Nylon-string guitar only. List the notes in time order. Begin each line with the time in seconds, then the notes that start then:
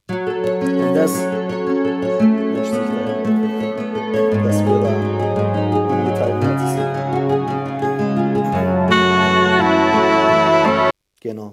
0.09 F#3
0.27 A4
0.44 C#5
0.61 C#4
0.79 A4
0.97 C#5
1.14 F#3
1.32 A4
1.49 C#5
1.67 C#4
1.85 A4
2.02 C#5
2.19 A3
2.38 A4
2.55 C#5
2.72 B3
2.90 A4
3.07 C#5
3.25 A3
3.43 A4
3.60 C#5
3.78 B3
3.95 A4
4.14 C#5
4.32 G#2
4.49 D#4
4.66 G#4
4.84 F#3
5.02 D#4
5.19 G#4
5.36 G#2
5.54 D#4
5.72 G#4
5.89 F#3
6.06 D#4
6.24 G#4
6.41 C#3
6.60 F#4
6.77 G#4
6.94 F#3
7.13 F#4
7.29 G#4
7.48 C#3
7.66 F4
7.82 G#4
7.99 G#3
8.16 F4
8.35 G#4
8.52 F#2
8.88 A3
9.23 E3
9.59 E4
9.93 A3
10.29 E3
10.65 A3